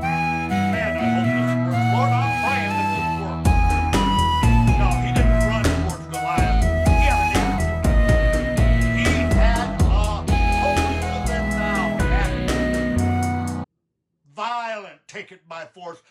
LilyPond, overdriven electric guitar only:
\new Staff \with { instrumentName = "Overdriven electric guitar" } { \clef bass \time 7/8 \key e \major \tempo 4 = 123 e,4 g,8 e,8 ais,8 b,4 | ais,4 e,8 g,4 e,4 | e,4 g,8 e,8 ais,8 b,4 | ais,4 e,8 r4 a,8 e,8 |
e,4 g,8 e,8 ais,8 b,4 | ais,4 e,8 g,4 e,4 | <e gis b e'>2.~ <e gis b e'>8 | <b, dis fis b dis'>2.~ <b, dis fis b dis'>8 | }